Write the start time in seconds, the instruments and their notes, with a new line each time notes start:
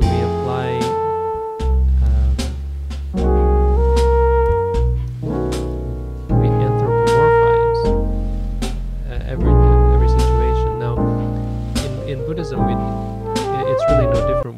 Already playing: grand piano A#4
0.00 upright bass F2, grand piano F3 A3 C4 E4, brush sweep, kick, crash
0.04 grand piano G5
0.10 flugelhorn G#4
0.62 flugelhorn A4
0.81 snare, hi-hat pedal
1.34 muted upright bass stroke
1.59 upright bass C2, brush sweep, snare
2.38 upright bass C#2, snare, hi-hat pedal
2.90 snare
3.13 upright bass C2, grand piano F#3 A#3, brush sweep, snare
3.18 grand piano C4 D#4
3.24 grand piano F#4, flugelhorn G#4
3.77 flugelhorn A#4
3.96 snare, hi-hat pedal
4.49 upright bass F#2
4.74 upright bass B1, brush sweep, snare
5.22 grand piano D#3 A3
5.28 grand piano B3 C#4
5.33 grand piano F#4
5.52 snare, hi-hat pedal
6.29 upright bass A#1, grand piano D#3 G#3 C4 C#4 F4, brush sweep
6.36 flugelhorn G#4
6.87 flugelhorn A#4
7.07 snare, hi-hat pedal
7.83 upright bass F1, grand piano G#3 A#3 C4 D#4, brush sweep, snare
8.62 snare, hi-hat pedal
9.15 upright bass G#1
9.36 grand piano F3 A3
9.40 upright bass B1, grand piano B3, brush sweep
9.44 grand piano D4 F4, flugelhorn G#4
9.99 flugelhorn A4
10.19 snare, hi-hat pedal
10.71 upright bass B1
10.96 upright bass A#1, grand piano G#3 A#3 C4 D4 F4, brush sweep
11.75 upright bass G#1, grand piano D5, snare, hi-hat pedal
11.97 grand piano C5
12.19 grand piano A#4
12.39 grand piano G#4
12.55 upright bass A1, grand piano G3 A3 C4, brush sweep
12.59 grand piano E4 G4
13.23 flugelhorn A4
13.35 snare, hi-hat pedal
13.44 flugelhorn G4
13.63 flugelhorn C5
13.80 flugelhorn E5
13.88 upright bass A#1, grand piano C4 D4 G4 A4, snare
14.03 flugelhorn C#5
14.14 upright bass E1, brush sweep, snare
14.20 flugelhorn D5